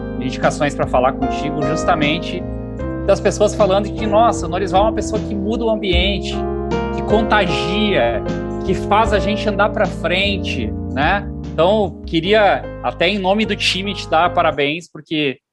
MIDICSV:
0, 0, Header, 1, 5, 480
1, 0, Start_track
1, 0, Tempo, 785340
1, 1714, Time_signature, 4, 2, 24, 8
1, 6500, Tempo, 804290
1, 8833, End_track
2, 0, Start_track
2, 0, Title_t, "Grand piano"
2, 0, Program_c, 0, 0
2, 0, Control_c, 0, 64, 127
2, 0, Note_on_c, 0, 56, 46
2, 0, Note_on_c, 0, 58, 45
2, 0, Note_on_c, 0, 60, 54
2, 0, Note_on_c, 0, 67, 80
2, 0, Note_on_c, 0, 79, 100
2, 476, Note_off_c, 0, 56, 0
2, 478, Note_off_c, 0, 58, 0
2, 480, Note_off_c, 0, 60, 0
2, 723, Note_off_c, 0, 67, 0
2, 743, Note_on_c, 0, 56, 47
2, 745, Note_on_c, 0, 58, 45
2, 746, Note_on_c, 0, 77, 87
2, 747, Note_on_c, 0, 60, 47
2, 749, Note_on_c, 0, 65, 70
2, 777, Note_off_c, 0, 79, 0
2, 963, Note_off_c, 0, 56, 0
2, 965, Note_off_c, 0, 58, 0
2, 966, Note_off_c, 0, 60, 0
2, 974, Note_off_c, 0, 65, 0
2, 988, Note_on_c, 0, 75, 110
2, 997, Note_off_c, 0, 77, 0
2, 999, Note_on_c, 0, 63, 65
2, 1694, Note_off_c, 0, 63, 0
2, 1706, Note_on_c, 0, 72, 74
2, 1716, Note_on_c, 0, 60, 59
2, 1722, Control_c, 0, 64, 0
2, 1735, Note_off_c, 0, 75, 0
2, 1825, Control_c, 0, 64, 127
2, 2429, Note_on_c, 0, 52, 54
2, 2434, Note_on_c, 0, 58, 55
2, 2439, Note_on_c, 0, 62, 67
2, 2749, Note_off_c, 0, 52, 0
2, 2752, Note_off_c, 0, 58, 0
2, 2755, Note_off_c, 0, 62, 0
2, 3121, Note_off_c, 0, 72, 0
2, 3126, Note_off_c, 0, 60, 0
2, 3633, Control_c, 0, 64, 0
2, 3731, Control_c, 0, 64, 127
2, 3860, Note_on_c, 0, 67, 60
2, 3865, Note_on_c, 0, 56, 55
2, 3870, Note_on_c, 0, 65, 66
2, 4103, Note_on_c, 0, 70, 106
2, 4105, Note_on_c, 0, 58, 79
2, 4323, Note_off_c, 0, 58, 0
2, 4340, Note_on_c, 0, 72, 95
2, 4342, Note_on_c, 0, 60, 74
2, 4346, Note_off_c, 0, 70, 0
2, 4562, Note_off_c, 0, 60, 0
2, 4573, Note_off_c, 0, 56, 0
2, 4575, Note_on_c, 0, 68, 91
2, 4582, Note_on_c, 0, 56, 68
2, 4585, Note_off_c, 0, 72, 0
2, 5032, Note_off_c, 0, 68, 0
2, 5035, Note_off_c, 0, 56, 0
2, 5047, Note_on_c, 0, 72, 82
2, 5055, Note_on_c, 0, 60, 76
2, 5510, Note_off_c, 0, 67, 0
2, 5511, Note_off_c, 0, 60, 0
2, 5515, Note_off_c, 0, 65, 0
2, 5520, Note_on_c, 0, 74, 91
2, 5527, Note_on_c, 0, 56, 58
2, 5530, Note_on_c, 0, 60, 45
2, 5533, Note_on_c, 0, 62, 73
2, 5543, Control_c, 0, 64, 0
2, 5546, Note_off_c, 0, 72, 0
2, 5651, Control_c, 0, 64, 127
2, 6228, Note_off_c, 0, 56, 0
2, 6229, Note_off_c, 0, 60, 0
2, 6946, Note_off_c, 0, 74, 0
2, 6952, Note_off_c, 0, 62, 0
2, 7455, Note_on_c, 0, 51, 37
2, 7458, Note_on_c, 0, 56, 30
2, 7464, Note_on_c, 0, 60, 43
2, 7467, Control_c, 0, 64, 0
2, 7590, Control_c, 0, 64, 127
2, 7686, Note_off_c, 0, 60, 0
2, 7693, Note_on_c, 0, 72, 80
2, 7695, Note_on_c, 0, 60, 52
2, 8153, Note_off_c, 0, 72, 0
2, 8154, Note_off_c, 0, 51, 0
2, 8154, Note_off_c, 0, 60, 0
2, 8156, Note_off_c, 0, 56, 0
2, 8175, Note_on_c, 0, 70, 66
2, 8185, Note_on_c, 0, 58, 49
2, 8406, Note_off_c, 0, 58, 0
2, 8415, Note_on_c, 0, 68, 60
2, 8424, Note_on_c, 0, 56, 48
2, 8425, Note_off_c, 0, 70, 0
2, 8640, Note_off_c, 0, 68, 0
2, 8645, Note_off_c, 0, 56, 0
2, 8652, Note_on_c, 0, 72, 73
2, 8664, Note_on_c, 0, 60, 52
2, 8833, Note_off_c, 0, 60, 0
2, 8833, Note_off_c, 0, 72, 0
2, 8833, End_track
3, 0, Start_track
3, 0, Title_t, "French horn section"
3, 0, Program_c, 1, 60
3, 0, Note_on_c, 1, 56, 65
3, 0, Note_on_c, 1, 58, 60
3, 0, Note_on_c, 1, 60, 75
3, 1697, Note_off_c, 1, 56, 0
3, 1697, Note_off_c, 1, 60, 0
3, 1698, Note_off_c, 1, 58, 0
3, 1713, Note_on_c, 1, 58, 70
3, 1714, Note_on_c, 1, 64, 81
3, 1716, Note_on_c, 1, 48, 68
3, 1717, Note_on_c, 1, 55, 67
3, 3605, Note_off_c, 1, 58, 0
3, 3605, Note_off_c, 1, 64, 0
3, 3606, Note_off_c, 1, 48, 0
3, 3607, Note_off_c, 1, 55, 0
3, 3617, Note_on_c, 1, 65, 73
3, 3618, Note_on_c, 1, 56, 71
3, 5513, Note_off_c, 1, 56, 0
3, 5513, Note_off_c, 1, 65, 0
3, 5535, Note_on_c, 1, 62, 81
3, 5537, Note_on_c, 1, 56, 75
3, 5542, Note_on_c, 1, 58, 63
3, 7441, Note_off_c, 1, 62, 0
3, 7442, Note_off_c, 1, 56, 0
3, 7444, Note_off_c, 1, 58, 0
3, 8833, End_track
4, 0, Start_track
4, 0, Title_t, "Fingered electric bass"
4, 0, Program_c, 2, 33
4, 0, Note_on_c, 2, 32, 93
4, 966, Note_off_c, 2, 32, 0
4, 995, Note_on_c, 2, 31, 78
4, 1452, Note_off_c, 2, 31, 0
4, 1478, Note_on_c, 2, 34, 73
4, 1700, Note_off_c, 2, 34, 0
4, 1719, Note_on_c, 2, 36, 96
4, 2410, Note_off_c, 2, 36, 0
4, 2430, Note_on_c, 2, 31, 93
4, 2886, Note_off_c, 2, 31, 0
4, 2911, Note_on_c, 2, 28, 85
4, 3363, Note_off_c, 2, 28, 0
4, 3625, Note_on_c, 2, 36, 102
4, 4792, Note_off_c, 2, 36, 0
4, 4813, Note_on_c, 2, 32, 88
4, 5270, Note_off_c, 2, 32, 0
4, 5291, Note_on_c, 2, 32, 85
4, 5516, Note_off_c, 2, 32, 0
4, 5529, Note_on_c, 2, 34, 102
4, 6228, Note_off_c, 2, 34, 0
4, 6253, Note_on_c, 2, 41, 86
4, 6732, Note_off_c, 2, 41, 0
4, 6732, Note_on_c, 2, 38, 74
4, 7193, Note_off_c, 2, 38, 0
4, 7457, Note_on_c, 2, 32, 64
4, 8155, Note_off_c, 2, 32, 0
4, 8178, Note_on_c, 2, 32, 62
4, 8634, Note_off_c, 2, 32, 0
4, 8654, Note_on_c, 2, 32, 56
4, 8833, Note_off_c, 2, 32, 0
4, 8833, End_track
5, 0, Start_track
5, 0, Title_t, "Drums"
5, 264, Note_on_c, 9, 38, 110
5, 325, Note_off_c, 9, 38, 0
5, 502, Note_on_c, 9, 43, 66
5, 508, Note_on_c, 9, 36, 86
5, 563, Note_off_c, 9, 43, 0
5, 569, Note_off_c, 9, 36, 0
5, 744, Note_on_c, 9, 43, 68
5, 805, Note_off_c, 9, 43, 0
5, 1110, Note_on_c, 9, 43, 55
5, 1172, Note_off_c, 9, 43, 0
5, 1236, Note_on_c, 9, 38, 115
5, 1297, Note_off_c, 9, 38, 0
5, 1473, Note_on_c, 9, 43, 65
5, 1534, Note_off_c, 9, 43, 0
5, 1713, Note_on_c, 9, 43, 122
5, 1774, Note_off_c, 9, 43, 0
5, 2196, Note_on_c, 9, 38, 112
5, 2257, Note_off_c, 9, 38, 0
5, 2431, Note_on_c, 9, 43, 63
5, 2492, Note_off_c, 9, 43, 0
5, 2672, Note_on_c, 9, 43, 72
5, 2733, Note_off_c, 9, 43, 0
5, 2911, Note_on_c, 9, 36, 88
5, 2972, Note_off_c, 9, 36, 0
5, 3030, Note_on_c, 9, 43, 62
5, 3091, Note_off_c, 9, 43, 0
5, 3150, Note_on_c, 9, 38, 111
5, 3211, Note_off_c, 9, 38, 0
5, 3387, Note_on_c, 9, 43, 65
5, 3448, Note_off_c, 9, 43, 0
5, 3624, Note_on_c, 9, 43, 109
5, 3625, Note_on_c, 9, 36, 113
5, 3685, Note_off_c, 9, 43, 0
5, 3686, Note_off_c, 9, 36, 0
5, 4102, Note_on_c, 9, 38, 114
5, 4164, Note_off_c, 9, 38, 0
5, 4337, Note_on_c, 9, 43, 60
5, 4339, Note_on_c, 9, 36, 87
5, 4399, Note_off_c, 9, 43, 0
5, 4400, Note_off_c, 9, 36, 0
5, 4579, Note_on_c, 9, 43, 64
5, 4640, Note_off_c, 9, 43, 0
5, 4940, Note_on_c, 9, 43, 56
5, 5001, Note_off_c, 9, 43, 0
5, 5064, Note_on_c, 9, 38, 108
5, 5125, Note_off_c, 9, 38, 0
5, 5299, Note_on_c, 9, 43, 70
5, 5360, Note_off_c, 9, 43, 0
5, 5537, Note_on_c, 9, 43, 124
5, 5599, Note_off_c, 9, 43, 0
5, 6018, Note_on_c, 9, 38, 108
5, 6079, Note_off_c, 9, 38, 0
5, 6255, Note_on_c, 9, 43, 67
5, 6316, Note_off_c, 9, 43, 0
5, 6497, Note_on_c, 9, 43, 70
5, 6556, Note_off_c, 9, 43, 0
5, 6733, Note_on_c, 9, 36, 81
5, 6793, Note_off_c, 9, 36, 0
5, 6855, Note_on_c, 9, 43, 51
5, 6915, Note_off_c, 9, 43, 0
5, 6979, Note_on_c, 9, 38, 59
5, 7039, Note_off_c, 9, 38, 0
5, 7217, Note_on_c, 9, 45, 86
5, 7277, Note_off_c, 9, 45, 0
5, 7338, Note_on_c, 9, 43, 81
5, 7397, Note_off_c, 9, 43, 0
5, 8833, End_track
0, 0, End_of_file